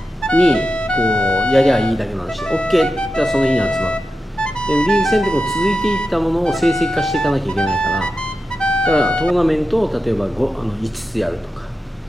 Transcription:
\new Staff \with { instrumentName = "Bandoneon" } { \time 3/4 \key e \minor \tempo 4 = 174 r8 a''16 fis''8. e''4 fis''8~ | fis''2~ fis''8 r8 | r8 e''16 d''16 e''4 fis''8 g''8 | e''2~ e''8 r8 |
r8 a''16 c'''16 b''4 a''8 g''8 | b''2~ b''8 r8 | r8 g''16 e''16 fis''4 g''8 a''8 | r8 b''16 g''16 a''4 b''8 c'''8 |
r8 b''16 g''8. fis''4~ fis''16 r16 | }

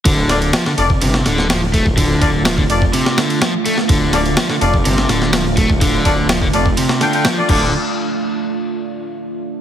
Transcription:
<<
  \new Staff \with { instrumentName = "Horn section" } { \time 4/4 \key d \minor \tempo 4 = 125 r8 <a d' f' d''>16 r8. <a d' f' d''>16 r2 r16 | r8 <a d' f' d''>16 r8. <a d' f' d''>16 r2 r16 | r8 <a d' f' d''>16 r8. <a d' f' d''>16 r2 r16 | r8 <a d' f' d''>16 r8. <a d' f' d''>16 r8. <a d' f' g''>16 <a d' f' g''>16 r16 <a d' f' d''>16 <a d' f' d''>8 |
r1 | }
  \new Staff \with { instrumentName = "Ambient pad" } { \time 4/4 \key d \minor <a d' f'>1~ | <a d' f'>1~ | <a d' f'>1~ | <a d' f'>2.~ <a d' f'>8 r8 |
r1 | }
  \new Staff \with { instrumentName = "Overdriven electric guitar" } { \clef bass \time 4/4 \key d \minor d4 f16 d16 r8 c8 d8 f16 r16 a16 r16 | d4 f16 d16 r8 c8 d8 f16 r16 a16 r16 | d4 f16 d16 r8 c8 d8 f16 r16 a16 r16 | d4 f16 d16 r8 c8 d8 f16 r16 d8 |
r1 | }
  \new Staff \with { instrumentName = "Detuned saw bass" } { \clef bass \time 4/4 \key d \minor d,,4 r8 f,,8 g,,8 d,,4.~ | d,,4. f,,8 r2 | d,,4 r8 f,,8 g,,8 d,,4.~ | d,,4. f,,8 r4. d,,8 |
r1 | }
  \new DrumStaff \with { instrumentName = "Drums" } \drummode { \time 4/4 <bd cymr>8 <cymr sn>16 cymr16 <cymr sn>16 sn16 cymr16 bd16 cymr16 sn16 <cymr sn>16 sn16 <cymr sn>8 <bd cymr>16 bd16 | <bd cymr>8 <bd cymr>8 <cymr sn>16 bd16 cymr16 bd16 cymr16 sn16 <cymr sn>16 cymr16 <cymr sn>8 cymr16 sn16 | <bd cymr>8 <cymr sn>16 cymr16 <cymr sn>16 sn16 cymr16 bd16 cymr16 sn16 <cymr sn>16 sn16 <cymr sn>8 <bd cymr>16 bd16 | <bd cymr>8 <bd cymr>8 <cymr sn>16 bd16 cymr16 bd16 cymr16 sn16 <cymr sn>16 cymr16 <cymr sn>8 <cymc bd>8 |
r4 r4 r4 r4 | }
>>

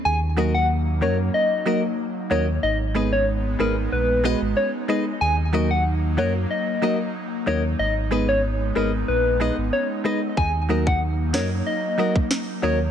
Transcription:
<<
  \new Staff \with { instrumentName = "Soft synth lead" } { \time 4/4 \key ees \minor \tempo 4 = 93 aes''16 r8 ges''16 r8 des''16 r16 ees''8. r8. des''16 r16 | ees''16 r8 des''16 r8 bes'16 r16 ces''8. r16 des''16 r16 ees''16 r16 | aes''16 r8 ges''16 r8 des''16 r16 ees''8. r8. des''16 r16 | ees''16 r8 des''16 r8 bes'16 r16 ces''8. r16 des''16 r16 ees''16 r16 |
aes''16 r8 ges''16 r8 des''16 r16 ees''8. r8. des''16 r16 | }
  \new Staff \with { instrumentName = "Nylon-string guitar" } { \time 4/4 \key ees \minor r8 <ges' bes' ees''>8 r8 <ges' bes' ees''>8 r8 <ges' bes' ees''>8 r8 <ges' bes' ees''>8 | r8 <aes' ces'' ees''>8 r8 <aes' ces'' ees''>8 r8 <aes' ces'' ees''>8 r8 <aes' ces'' ees''>8 | r8 <ges' bes' ees''>8 r8 <ges' bes' ees''>8 r8 <ges' bes' ees''>8 r8 <ges' bes' ees''>8 | r8 <aes' ces'' ees''>8 r8 <aes' ces'' ees''>8 r8 <aes' ces'' ees''>8 r8 <aes' ces'' ees''>8 |
r8 <ges' bes' ees''>8 r8 <ges' bes' ees''>8 r8 <ges' bes' ees''>8 r8 <ges' bes' ees''>8 | }
  \new Staff \with { instrumentName = "Analog synth pad" } { \time 4/4 \key ees \minor << { ees'1~ | ees'1~ | ees'1~ | ees'1~ |
ees'1 | } \\ { <ges bes>1 | <aes ces'>1 | <ges bes>1 | <aes ces'>1 |
<ges bes>1 | } >> }
  \new Staff \with { instrumentName = "Synth pluck" } { \time 4/4 \key ees \minor r8 <ges bes ees'>8 r8 <ges bes des'>8 r8 <ges bes ees'>8 r8 <ges bes ees'>8 | r8 <aes ces' ees'>8 r8 <aes ces' ees'>8 r8 <aes ces' ges'>8 r8 <aes ces' ees'>8 | r8 <ges bes ees'>8 r8 <ges bes ges'>8 r8 <ges bes ees'>8 r8 <ges bes ees'>8 | r8 <aes ces' ees'>8 r8 <aes ces' ees'>8 r8 <aes ces' ees'>8 r8 <aes ces' ees'>8 |
r8 <ges bes ees'>8 r8 <ges bes ees'>8 r8 <ges bes ees'>8 r8 <ges bes ees'>8 | }
  \new Staff \with { instrumentName = "Sub bass" } { \clef bass \time 4/4 \key ees \minor ees,4. ges,8 r4. ees,8 | aes,,4. aes,,8 bes,,8. aes,,16 r4 | ees,4. ges,8 r4. ees,8 | aes,,4. aes,,8 bes,,8. aes,,16 r4 |
ees,4. ges,8 r4. ees,8 | }
  \new DrumStaff \with { instrumentName = "Drums" } \drummode { \time 4/4 r4 r4 r4 r4 | r4 r4 r4 r4 | r4 r4 r4 r4 | r4 r4 r4 r4 |
bd8. bd16 r8 sn8 r8. bd16 sn4 | }
>>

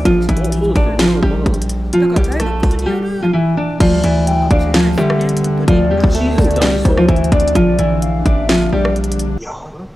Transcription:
<<
  \new Staff \with { instrumentName = "Soft synth lead" } { \time 4/4 \key d \minor \tempo 4 = 128 r1 | r1 | d''4 g''8 f''4 e''8 r4 | d''4 e''8 d''4 c''4 d''8 |
r4 f''8 e''4 d''8 r4 | }
  \new Staff \with { instrumentName = "Nylon-string guitar" } { \time 4/4 \key d \minor <f f'>8 <e e'>4 <d' d''>8 <f f'>8 <g g'>4. | <f f'>8 <g g'>8 <a a'>4 <g g'>8. <f f'>16 <e e'>8 <d' d''>8 | <f f'>8 <e e'>4 <d' d''>8 <f f'>8 <g g'>4. | <f f'>8 <g g'>8 <a a'>4 <g g'>8. <f f'>16 <e e'>8 <d' d''>8 |
<f f'>8 <e e'>4 <d' d''>8 <f f'>8 <g g'>4. | }
  \new Staff \with { instrumentName = "Ambient pad" } { \time 4/4 \key d \minor r1 | r1 | <d a c' d'>1~ | <d a c' d'>1 |
<d bes d'>1 | }
  \new Staff \with { instrumentName = "808-style bass" } { \clef bass \time 4/4 \key d \minor bes,,8 bes,,4 a,,4 bes,,8 bes,,4 | r8 c,8 bes,,8 c,8 r2 | d,8 d,4 d,4 d4. | d,8 e,16 d,8. d,8 c,8 d,8 d,8 d,8 |
bes,,8 bes,,4 a,,4 bes,,4. | }
  \new DrumStaff \with { instrumentName = "Drums" } \drummode { \time 4/4 \tuplet 3/2 { <hh bd>16 r16 r16 <hh bd>16 hh16 hh16 } hh8 <hh bd>8 <hh sn>8 bd8 \tuplet 3/2 { <hh bd>16 hh16 hh16 hh16 r16 r16 } | \tuplet 3/2 { hh16 r16 r16 <hh bd>16 hh16 hh16 <hh ss>16 r16 r16 <hh bd>16 hh16 hh16 } r4 r4 | <cymc hh bd>8 hh8 hh8 <hh bd>8 <hh sn>8. ss16 \tuplet 3/2 { hh16 hh16 hh16 hh16 r16 r16 } | <hh bd>8. bd16 hh8 <hh bd>32 hh32 hh32 hh32 <hh sn>8 <hh bd>16 ss16 \tuplet 3/2 { <hh bd>16 hh16 hh16 <hh hho bd>16 hh16 hh16 } |
<hh bd>8 hh8 hh8 <hh bd>8 <hh sn>8. ss16 \tuplet 3/2 { hh16 hh16 hh16 hh16 r16 r16 } | }
>>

